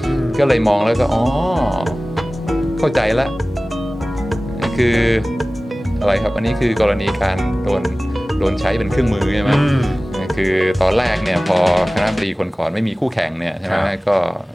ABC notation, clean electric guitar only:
X:1
M:4/4
L:1/16
Q:1/4=98
K:Elyd
V:1 name="Clean electric guitar"
F z B z2 c z d c2 z4 B z | F z A z2 c z e d2 z4 c z | F z A z2 B z d c2 z4 B z | F z G z2 B z d c2 z4 B z |
F z B z2 c z d c2 z4 B z |]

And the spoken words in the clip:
ก็เลยมองแล้วก็อ๋อเข้าใจละคืออะไรครับ อันนี้คือกรณีการโดนโดนใช้เป็นเครื่องมือใช่ไหมอืมคือตอนแรกเนี่ยพอคณะบดีคนก่อนไม่มีคู่แข่งเนี่ยใช่ไหมครับก็